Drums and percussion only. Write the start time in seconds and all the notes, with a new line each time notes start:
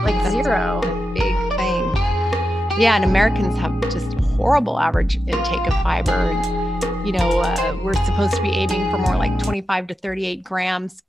0.06 kick
0.82 cross-stick
1.19 kick
1.94 kick
2.33 cross-stick
3.06 kick
3.82 cross-stick
4.19 kick
4.94 kick
5.33 cross-stick
5.69 kick
6.06 kick, closed hi-hat
6.44 closed hi-hat
6.81 cross-stick, closed hi-hat
7.19 kick, closed hi-hat
7.31 closed hi-hat
7.44 closed hi-hat
7.56 closed hi-hat
7.94 kick, closed hi-hat
8.31 cross-stick, closed hi-hat
8.69 closed hi-hat
9.06 kick, closed hi-hat
9.44 closed hi-hat